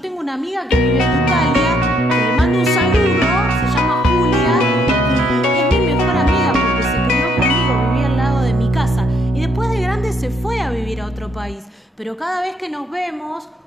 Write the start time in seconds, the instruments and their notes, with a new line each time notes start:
0.72 fingered electric bass B1, clean electric guitar B2 A#4, kick, closed hi-hat
1.00 clean electric guitar D#4 F#4, closed hi-hat
1.13 fingered electric bass D#2
1.27 clean electric guitar F#4 A#4, closed hi-hat
1.55 fingered electric bass A#1, clean electric guitar A#4 C#5, snare, closed hi-hat
1.82 clean electric guitar F#4, closed hi-hat
1.98 fingered electric bass B2
2.09 clean electric guitar D#4 B4, closed hi-hat
2.39 fingered electric bass B2, clean electric guitar B2 A#4, kick, closed hi-hat
2.66 clean electric guitar D#4 F#4, closed hi-hat
2.81 fingered electric bass F#2
2.93 clean electric guitar D#4 A#4, kick, closed hi-hat
3.06 clean electric guitar F#4
3.21 fingered electric bass B1, clean electric guitar A#4 C#5, snare, closed hi-hat
3.49 clean electric guitar F#4, closed hi-hat
3.62 fingered electric bass B1
3.77 clean electric guitar D#4 B4, closed hi-hat
4.05 fingered electric bass B1, clean electric guitar B2 B4, kick, closed hi-hat
4.32 clean electric guitar C#4 G4, closed hi-hat
4.46 fingered electric bass A#2
4.60 clean electric guitar E4 B4, closed hi-hat
4.87 fingered electric bass C#2, clean electric guitar B4 D#5, snare, closed hi-hat
5.16 clean electric guitar E4, closed hi-hat
5.30 fingered electric bass B2
5.44 clean electric guitar C#4 C#5, closed hi-hat
5.71 fingered electric bass B1, clean electric guitar B2 A#4, kick, closed hi-hat
5.99 clean electric guitar D#4 F#4, closed hi-hat
6.14 fingered electric bass F#2
6.27 clean electric guitar F#4 A#4, kick, closed hi-hat
6.54 fingered electric bass B1, clean electric guitar A#4 C#5, snare, closed hi-hat
6.82 clean electric guitar F#4, closed hi-hat
6.97 fingered electric bass B1
7.10 clean electric guitar D#4 B4, closed hi-hat
7.37 fingered electric bass B1, clean electric guitar B2 F#3
7.42 clean electric guitar D#4 F#4 D#5 F#5
7.50 clean electric guitar B5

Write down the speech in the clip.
tengo una amiga que vive en Italia, que le mando un saludo, se llama Julia, y es mi mejor amiga porque se crió conmigo, vivía al lado de mi casa, y después de grande se fue a vivir a otro país, pero cada vez que nos vemos